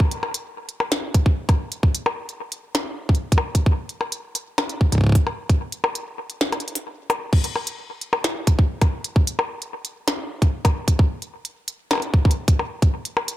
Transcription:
0.00 kick
0.11 closed hi-hat
0.23 percussion blips
0.34 closed hi-hat
0.69 closed hi-hat
0.80 percussion blips
0.92 snare, closed hi-hat
1.14 kick, closed hi-hat
1.26 kick
1.49 kick, closed hi-hat, percussion blips
1.72 closed hi-hat
1.83 kick
1.95 closed hi-hat
2.06 percussion blips
2.29 closed hi-hat
2.52 closed hi-hat
2.75 snare, closed hi-hat, percussion blips
3.09 kick
3.15 closed hi-hat
3.32 kick, closed hi-hat
3.38 percussion blips
3.55 kick, closed hi-hat
3.66 kick
3.89 closed hi-hat
4.01 percussion blips
4.12 closed hi-hat
4.35 closed hi-hat
4.58 snare, percussion blips
4.69 closed hi-hat
4.81 kick
4.92 kick, closed hi-hat
4.95 kick
4.98 kick
5.01 kick
5.04 kick
5.06 kick
5.09 kick
5.12 kick
5.15 kick, closed hi-hat
5.27 percussion blips
5.49 kick, closed hi-hat
5.72 closed hi-hat
5.84 percussion blips
5.95 closed hi-hat
6.30 closed hi-hat
6.41 snare
6.52 closed hi-hat, percussion blips
6.60 closed hi-hat
6.68 closed hi-hat
6.75 closed hi-hat
7.10 closed hi-hat, percussion blips
7.33 kick, crash
7.44 closed hi-hat
7.56 percussion blips
7.67 closed hi-hat
8.01 closed hi-hat
8.13 percussion blips
8.24 snare, closed hi-hat
8.47 kick, closed hi-hat
8.59 kick
8.81 kick, closed hi-hat, percussion blips
9.04 closed hi-hat
9.16 kick
9.27 closed hi-hat
9.39 percussion blips
9.62 closed hi-hat
9.85 closed hi-hat
10.08 snare, closed hi-hat, percussion blips
10.42 kick, closed hi-hat
10.65 kick, closed hi-hat, percussion blips
10.88 kick, closed hi-hat
10.99 kick
11.22 closed hi-hat
11.45 closed hi-hat
11.68 closed hi-hat
11.91 snare, percussion blips
11.93 percussion blips
11.95 percussion blips
11.98 percussion blips
12.00 closed hi-hat, percussion blips
12.14 kick
12.25 kick
12.31 closed hi-hat
12.48 kick, closed hi-hat
12.59 percussion blips
12.82 kick, closed hi-hat
13.05 closed hi-hat
13.17 percussion blips
13.28 closed hi-hat

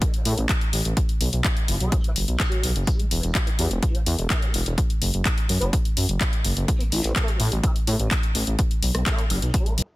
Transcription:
0.02 kick, closed hi-hat
0.14 closed hi-hat
0.25 A2, open hi-hat
0.38 A1, closed hi-hat
0.49 kick, clap, closed hi-hat
0.61 closed hi-hat
0.73 A1, open hi-hat
0.85 A1, closed hi-hat
0.97 kick, closed hi-hat
1.09 closed hi-hat
1.21 B1, open hi-hat
1.33 B1, closed hi-hat
1.44 kick, clap, closed hi-hat
1.57 closed hi-hat
1.68 F#1, open hi-hat
1.80 B1, closed hi-hat
1.92 kick, closed hi-hat
2.04 closed hi-hat
2.16 F#1, open hi-hat
2.28 B1, closed hi-hat
2.40 kick, clap, closed hi-hat
2.52 closed hi-hat
2.63 B1, open hi-hat
2.76 F#1, closed hi-hat
2.87 kick, closed hi-hat
3.00 closed hi-hat
3.11 E1, open hi-hat
3.23 E1, closed hi-hat
3.35 kick, clap, closed hi-hat
3.47 closed hi-hat
3.59 E2, open hi-hat
3.71 E1, closed hi-hat
3.83 kick, closed hi-hat
3.95 closed hi-hat
4.06 E2, open hi-hat
4.19 E1, closed hi-hat
4.30 kick, clap, closed hi-hat
4.42 closed hi-hat
4.54 E1, open hi-hat
4.66 E1, closed hi-hat
4.78 kick, closed hi-hat
4.90 closed hi-hat
5.02 F#1, open hi-hat
5.14 F#1, closed hi-hat
5.25 kick, clap, closed hi-hat
5.38 closed hi-hat
5.49 F#2, open hi-hat
5.61 F#1, closed hi-hat
5.73 kick, closed hi-hat
5.85 closed hi-hat
5.97 F#2, open hi-hat
6.09 F#1, closed hi-hat
6.21 kick, clap, closed hi-hat
6.33 closed hi-hat
6.45 F#1, open hi-hat
6.57 F#1, closed hi-hat
6.68 kick, closed hi-hat
6.80 closed hi-hat
6.92 A1, open hi-hat
7.04 A1, closed hi-hat
7.16 kick, clap, closed hi-hat
7.28 closed hi-hat
7.40 A2, open hi-hat
7.52 A1, closed hi-hat
7.63 kick, closed hi-hat
7.76 closed hi-hat
7.87 A2, open hi-hat
7.99 A1, closed hi-hat
8.11 kick, clap, closed hi-hat
8.23 closed hi-hat
8.35 A1, open hi-hat
8.47 A1, closed hi-hat
8.59 kick, closed hi-hat
8.71 closed hi-hat
8.82 B1, open hi-hat
8.95 B1, cross-stick, closed hi-hat
9.06 kick, clap, closed hi-hat
9.19 closed hi-hat
9.30 F#1, open hi-hat
9.42 B1, closed hi-hat
9.54 kick, closed hi-hat
9.66 closed hi-hat
9.78 B1, open hi-hat

